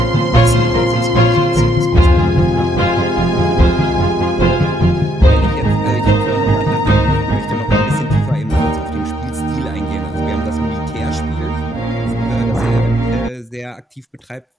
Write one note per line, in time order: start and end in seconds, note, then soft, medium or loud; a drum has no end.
0.00 1.80 C#3 medium
0.00 1.80 F3 medium
0.00 5.04 C4 medium
0.00 5.04 F4 medium
0.00 1.96 C6 medium
0.13 0.21 A#2 medium
0.13 0.22 F4 medium
0.13 0.22 C5 medium
0.13 taiko mid soft
0.33 0.41 A#1 medium
0.33 0.42 A#2 medium
0.33 0.53 F4 medium
0.33 0.54 C#5 medium
0.33 taiko medium
0.53 0.62 A#2 medium
0.53 0.62 F4 medium
0.53 0.61 C5 medium
0.53 taiko mid soft
0.74 0.82 A#1 medium
0.74 0.83 A#2 medium
0.74 0.82 F4 medium
0.74 0.82 A#4 medium
0.93 1.03 A#2 medium
0.93 1.01 F4 medium
0.93 1.03 C5 medium
1.14 1.22 A#1 medium
1.14 1.23 A#2 medium
1.14 1.33 F4 medium
1.14 1.34 C#5 medium
1.34 1.44 A#2 medium
1.34 1.42 F4 medium
1.34 1.44 C5 medium
1.34 taiko mid soft
1.55 1.63 A#1 medium
1.55 1.65 A#2 medium
1.55 1.63 F4 medium
1.55 1.63 A#4 medium
1.55 taiko mid medium
1.77 taiko mid medium
1.95 2.03 F1 medium
1.95 3.14 F2 medium
1.95 2.05 F2 medium
1.95 5.18 C3 medium
1.95 5.19 G#3 medium
1.95 2.14 F4 medium
1.95 2.15 C5 medium
1.95 5.22 G#5 medium
1.95 taiko loud
2.15 2.27 F2 medium
2.15 2.23 F4 medium
2.15 2.25 G#4 soft
2.15 taiko mid medium
2.36 2.44 F1 medium
2.36 2.45 F2 medium
2.36 2.44 F4 soft
2.36 2.45 F4 soft
2.36 taiko mid medium
2.56 2.66 F2 medium
2.56 2.64 F4 medium
2.56 2.64 G#4 medium
2.76 2.84 F1 medium
2.76 2.86 F2 medium
2.76 2.97 F4 medium
2.76 2.96 C5 medium
2.95 3.06 F2 medium
2.95 3.03 G#4 medium
2.99 3.07 F4 medium
3.16 3.26 F1 medium
3.16 3.27 F2 medium
3.16 3.24 F4 medium
3.16 3.25 F4 soft
3.37 3.46 F2 medium
3.37 3.46 F4 medium
3.37 3.45 G#4 soft
3.37 taiko mid medium
3.57 3.65 F1 medium
3.57 3.67 F2 medium
3.57 3.78 F4 medium
3.57 3.77 C5 medium
3.57 taiko medium
3.79 3.87 F2 medium
3.79 3.88 F4 medium
3.79 3.87 G#4 medium
3.79 taiko mid soft
3.98 4.06 F1 medium
3.98 4.08 F2 medium
3.98 4.07 F4 soft
3.98 4.09 F4 medium
4.20 4.28 F2 medium
4.20 4.29 F4 medium
4.20 4.28 G#4 medium
4.39 4.47 F1 medium
4.39 4.48 F2 medium
4.39 4.60 F4 medium
4.39 4.59 C5 medium
4.60 4.68 F2 medium
4.60 4.71 F4 medium
4.60 4.69 G#4 medium
4.60 taiko mid soft
4.80 4.89 F1 medium
4.80 4.89 F2 medium
4.80 4.88 F4 medium
4.80 4.91 F4 medium
4.80 taiko mid medium
5.02 taiko mid medium
5.21 5.30 G#1 medium
5.21 5.31 G#2 medium
5.21 8.19 D#3 medium
5.21 8.15 A#3 medium
5.21 8.15 C4 medium
5.21 8.15 D#4 medium
5.21 5.43 D#4 medium
5.21 5.42 C5 medium
5.21 8.31 A#5 medium
5.21 taiko loud
5.43 5.51 G#2 medium
5.43 5.52 D#4 soft
5.43 5.52 A#4 soft
5.43 taiko mid medium
5.63 5.72 G#1 medium
5.63 5.72 G#2 medium
5.63 5.73 D#4 soft
5.63 5.72 G#4 medium
5.63 taiko mid medium
5.84 5.93 G#2 medium
5.84 5.92 D#4 soft
5.84 5.94 A#4 medium
6.04 6.13 G#1 medium
6.04 6.13 G#2 medium
6.04 6.24 D#4 medium
6.04 6.25 C5 medium
6.25 6.33 G#2 soft
6.25 6.34 D#4 soft
6.25 6.35 A#4 soft
6.46 6.54 G#1 soft
6.46 6.54 G#2 medium
6.46 6.54 D#4 soft
6.46 6.56 G#4 soft
6.66 6.75 G#2 soft
6.66 6.74 D#4 medium
6.66 6.76 A#4 soft
6.66 taiko mid soft
6.86 6.95 G#1 medium
6.86 6.94 G#2 medium
6.86 7.05 D#4 medium
6.86 7.07 C5 medium
6.86 taiko medium
7.06 7.16 G#2 soft
7.06 7.14 D#4 medium
7.06 7.17 A#4 medium
7.06 taiko mid soft
7.28 7.37 G#1 medium
7.28 7.37 G#2 medium
7.28 7.36 D#4 soft
7.28 7.39 G#4 soft
7.50 7.58 G#2 medium
7.50 7.58 D#4 soft
7.50 7.59 A#4 medium
7.69 7.77 G#1 medium
7.69 7.78 G#2 medium
7.69 7.89 D#4 medium
7.69 7.89 C5 medium
7.90 7.98 G#2 medium
7.90 7.98 D#4 soft
7.90 8.00 A#4 medium
7.90 taiko mid medium
8.10 8.19 G#1 medium
8.10 8.19 G#2 medium
8.10 8.18 D#4 medium
8.10 8.20 G#4 medium
8.10 taiko mid medium
8.31 taiko mid soft
8.48 9.21 D#2 medium
8.48 8.89 D#3 medium
8.48 8.89 G3 medium
8.48 8.88 A#3 soft
8.48 8.87 D#4 soft
8.48 8.89 D#4 medium
8.48 8.88 G5 soft
8.48 taiko soft
8.48 triangle soft
8.52 8.90 A#4 medium
8.92 9.31 D#4 soft
8.92 9.32 A#4 soft
8.92 9.31 G5 soft
9.33 10.04 D#2 soft
9.33 10.05 D#2 soft
9.33 9.71 D#4 soft
9.33 9.73 A#4 soft
9.33 9.72 G5 soft
9.73 10.12 D#4 soft
9.73 10.13 A#4 soft
9.73 10.11 G5 soft
10.12 10.85 D#2 soft
10.12 10.42 D#3 soft
10.12 10.43 G3 soft
10.12 10.43 A#3 soft
10.12 10.43 D#4 soft
10.12 10.53 D#4 soft
10.12 10.52 A#4 soft
10.12 10.52 G5 soft
10.53 10.94 D#4 soft
10.53 10.93 A#4 soft
10.53 10.91 G5 soft
10.92 11.65 D#2 soft
10.92 11.66 D#2 soft
10.92 11.33 D#4 soft
10.92 11.34 A#4 soft
10.92 11.31 G5 soft
11.32 11.74 D#4 soft
11.32 11.74 A#4 soft
11.32 11.73 G5 soft
11.74 12.46 A#1 soft
11.74 12.04 A#2 soft
11.74 12.46 A#2 soft
11.74 12.05 F3 soft
11.74 12.05 A#3 soft
11.74 12.13 C#4 soft
11.74 12.05 C#4 soft
11.74 12.14 A#4 soft
11.74 12.14 F5 soft
12.14 12.53 C#4 soft
12.14 12.55 A#4 soft
12.14 12.52 F5 soft
12.54 13.27 A#1 soft
12.54 13.27 A#2 medium
12.54 12.93 C#4 soft
12.54 12.95 A#4 soft
12.54 12.92 F5 soft
12.93 13.29 C#4 soft
12.93 13.29 A#4 soft
12.93 13.29 F5 soft